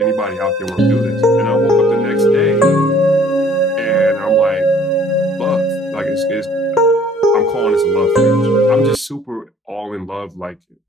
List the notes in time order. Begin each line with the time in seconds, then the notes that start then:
Already playing: C5
0.78 A#2 G#3 C#4
1.23 A#4
1.69 G#4
2.62 D#3 F#3 C#4 C#5
6.77 A#4
7.23 G#4
8.16 A#2 G#3 C#4 C5